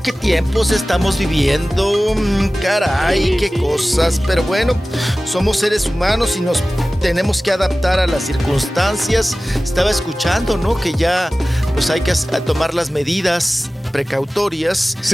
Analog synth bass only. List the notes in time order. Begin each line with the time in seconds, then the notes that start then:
0.23 C2
0.69 G1
0.93 C2
1.01 G1
1.71 F1
2.08 F1
2.54 C2
2.86 F2
3.00 F1
3.32 G#1
3.93 C2
4.39 G1
4.62 C2
4.71 D#2
5.40 F1
5.77 F1
6.23 C2
6.55 F2
6.69 F1
7.01 G#1
7.62 C2
8.08 G1
8.31 C2
8.54 G1
9.09 F1
9.47 F1
9.93 C2
10.25 F2
10.39 F1
10.71 G#1
11.31 C2
11.77 G1
12.00 C2
12.09 D#2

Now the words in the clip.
¿Qué tiempos estamos viviendo? Mm, Caray, qué cosas. Pero bueno, somos seres humanos y nos tenemos que adaptar a las circunstancias. Estaba escuchando, ¿no? Que ya pues hay que tomar las medidas precautorias